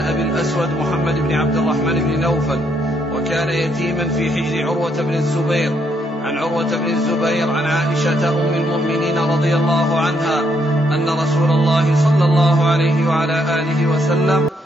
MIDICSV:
0, 0, Header, 1, 3, 480
1, 0, Start_track
1, 0, Key_signature, 2, "major"
1, 0, Tempo, 500000
1, 13906, End_track
2, 0, Start_track
2, 0, Title_t, "Ambient pad"
2, 0, Program_c, 0, 92
2, 0, Note_on_c, 0, 38, 73
2, 0, Note_on_c, 0, 49, 87
2, 0, Note_on_c, 0, 57, 77
2, 0, Note_on_c, 0, 66, 66
2, 0, Note_on_c, 0, 73, 72
2, 3657, Note_off_c, 0, 49, 0
2, 3659, Note_off_c, 0, 73, 0
2, 3661, Note_off_c, 0, 38, 0
2, 3665, Note_on_c, 0, 50, 81
2, 4346, Note_on_c, 0, 64, 80
2, 4569, Note_on_c, 0, 74, 82
2, 8054, Note_off_c, 0, 66, 0
2, 12426, Note_on_c, 0, 76, 85
2, 12763, Note_off_c, 0, 74, 0
2, 13906, Note_off_c, 0, 50, 0
2, 13906, Note_off_c, 0, 57, 0
2, 13906, Note_off_c, 0, 64, 0
2, 13906, Note_off_c, 0, 76, 0
2, 13906, End_track
3, 0, Start_track
3, 0, Title_t, "Synth drone"
3, 0, Program_c, 1, 95
3, 3661, Note_on_c, 1, 50, 64
3, 13906, Note_off_c, 1, 50, 0
3, 13906, End_track
0, 0, End_of_file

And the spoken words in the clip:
أبي الأسود محمد بن عبد الرحمن بن نوفل وكان يتيما في حجر عروة بن الزبير. عن عروة بن الزبير عن عائشة أم المؤمنين رضي الله عنها أن رسول الله صلى الله عليه وعلى آله وسلم